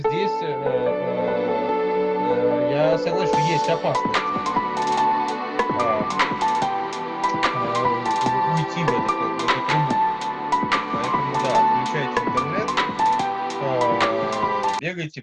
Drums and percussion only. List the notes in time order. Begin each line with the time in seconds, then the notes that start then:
3.33 closed hi-hat, crash
3.64 closed hi-hat
3.95 closed hi-hat
4.15 clap, closed hi-hat
4.46 closed hi-hat
4.77 closed hi-hat
4.82 closed hi-hat
4.87 closed hi-hat
4.92 closed hi-hat
4.97 closed hi-hat
5.28 closed hi-hat
5.59 cross-stick, closed hi-hat
5.80 closed hi-hat
6.10 closed hi-hat
6.21 clap
6.41 closed hi-hat, open hi-hat
6.48 closed hi-hat
6.55 closed hi-hat
6.62 closed hi-hat
6.93 closed hi-hat
7.23 closed hi-hat
7.44 clap, closed hi-hat
7.75 closed hi-hat
8.06 closed hi-hat
8.11 closed hi-hat
8.16 closed hi-hat
8.21 closed hi-hat
8.26 closed hi-hat
8.57 closed hi-hat
8.88 cross-stick, closed hi-hat
9.08 closed hi-hat
9.39 closed hi-hat
9.49 clap
9.70 clap, closed hi-hat
9.90 closed hi-hat
10.21 closed hi-hat
10.52 closed hi-hat
10.73 clap, closed hi-hat
11.04 closed hi-hat
11.34 closed hi-hat
11.40 closed hi-hat
11.45 closed hi-hat
11.50 closed hi-hat
11.55 closed hi-hat
11.86 closed hi-hat
12.17 cross-stick, closed hi-hat
12.37 closed hi-hat
12.68 closed hi-hat
12.78 clap
12.99 closed hi-hat, open hi-hat
13.06 closed hi-hat
13.12 closed hi-hat
13.19 closed hi-hat
13.50 closed hi-hat
13.81 closed hi-hat
14.02 clap, closed hi-hat
14.32 closed hi-hat
14.63 closed hi-hat
14.68 closed hi-hat
14.73 closed hi-hat